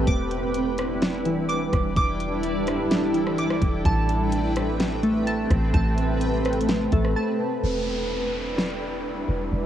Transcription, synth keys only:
0.08 D6
1.26 E3
1.49 D6
1.97 D6
3.14 E3
3.39 D6
3.85 A5
5.03 A3
5.27 A5
5.74 A5
6.93 A3
7.16 A5

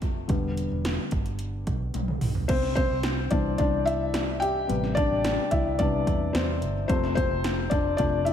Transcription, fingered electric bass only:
Already playing: F1
0.30 E1
0.71 E1
1.12 G1
1.67 B1
1.94 B1
2.22 B1
2.49 C2
2.91 C2
3.31 C2
3.60 C2
4.70 A1
5.11 A1
5.52 C2
6.07 E2
6.34 E2
6.62 G1
6.90 F1
7.31 F1
7.72 F1
7.99 F1

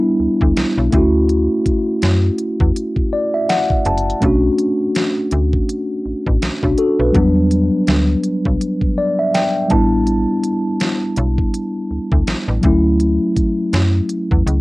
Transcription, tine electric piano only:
Already playing: G3 B3 D4 E4
0.91 A3 C#4 E4
0.96 F#4
3.13 D5
3.34 E5
3.49 F#5
3.86 A5
4.21 A3 C#4 D4
4.26 F#4
6.63 D4 F#4
6.78 F#4 A4
7.00 B4
7.12 G3 B3 D4
7.17 F#3
8.98 D5
9.19 E5
9.34 G5
9.68 G3 B3 D4 A5
9.73 E4
12.61 F#3 A3 C#4
12.66 E4

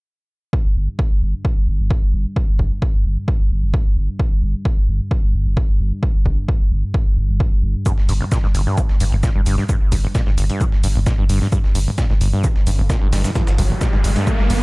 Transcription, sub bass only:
0.65 G1
0.76 G1
1.11 G1
1.22 G1
1.57 G1
1.68 G1
1.79 G1
2.02 G1
2.13 G1
2.48 G1
2.59 G1
2.94 G1
3.05 G1
3.40 G1
3.51 G1
3.63 G1
3.86 G1
3.97 G1
4.31 G1
4.42 G1
4.77 G1
4.88 G1
5.23 G1
5.34 G1
5.46 G1
5.69 G1
5.80 G1
6.15 G1
6.26 G1
6.60 G1
6.71 G1
7.06 G1
7.17 G1
7.29 G1
7.52 G1
7.63 G1
7.98 G1
8.09 G1
8.44 G1
8.55 G1
8.89 G1
9.00 G1
9.12 G1
9.35 G1
9.46 G1
9.81 G1
9.92 G1
10.27 G1
10.38 G1
10.72 G1
10.84 G1
10.95 G1
11.18 G1
11.29 G1
11.64 G1
11.75 G1
12.10 G1
12.21 G1
12.56 G1
12.67 G1
12.79 G1
13.02 G1
13.13 G1
13.47 G1
13.58 G1
13.93 G1
14.04 G1
14.39 G1
14.50 G1

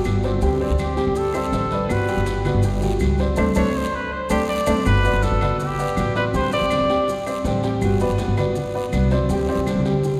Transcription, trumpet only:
0.82 G4
1.18 A4
1.36 A4
1.92 B4
3.58 C#5
3.77 C5
3.95 B4
4.13 C5
4.31 G4
4.49 D5
4.86 B4
5.23 A4
5.60 G4
6.16 B4
6.35 C5
6.53 D5

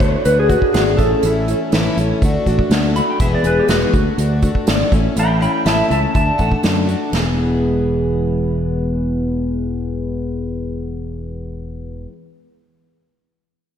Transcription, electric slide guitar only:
Already playing: C#5
0.26 B4
0.40 G#4
0.49 F#4
0.74 G#4
0.97 A4
2.96 B5
3.10 G5
3.21 E5
3.35 D5
3.47 B4
3.59 G4
3.70 F#4
5.19 G5 B5
5.42 G5 B5
5.66 E5 A5
5.91 E5 A5
6.16 A5

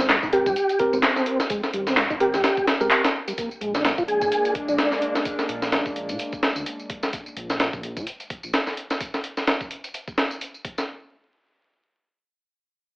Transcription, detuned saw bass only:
Already playing: G#1
0.23 G#1
0.46 G#2
0.93 G#1
1.74 G#1
2.10 G#1
2.34 G#2
2.81 C2
3.61 A#1
3.98 A#1
4.22 A#2
4.68 A#1
5.49 A#1
5.86 A#1
6.09 A#2
6.56 D2
7.37 A#1
7.73 A#1
7.97 A#2
8.44 A#1

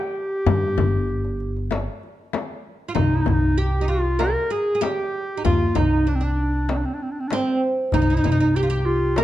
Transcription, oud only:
2.89 F4
2.95 D#4
3.58 G4
3.81 D#4
3.88 F4
4.19 A#4
4.50 G#4
4.75 G#4
4.81 G4
5.37 D#4
5.45 F4
5.75 D#4
6.07 D4
6.21 D4
7.33 C4
7.94 D#4
8.02 D#4
8.10 D#4
8.17 D#4
8.24 D#4
8.32 D#4
8.40 D#4
8.56 G4
8.63 F4
8.70 G4
9.18 A#4

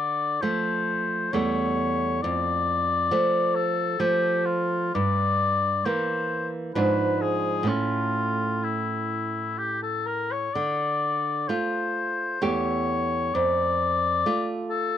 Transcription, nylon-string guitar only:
Already playing: D3
0.42 F3 A3
1.33 E2 G3 A3
2.24 F2
3.11 F3 A3
4.00 F3 A3
4.95 G2
5.85 E3 A#3
6.75 G#2 F3 D4
7.63 A2 A3 C#4
10.55 D3
11.49 A3 F4
12.42 E2 A3 G4
13.35 F2
14.26 A3 F4

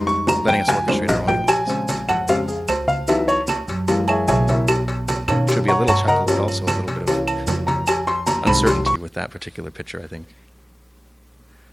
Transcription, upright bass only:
Already playing: F2
0.47 F2
1.08 A#1
2.08 F2
2.68 C#2
3.68 F#2
4.28 B1
5.28 B2
5.87 G2
6.87 C2
7.47 F2
8.46 C2

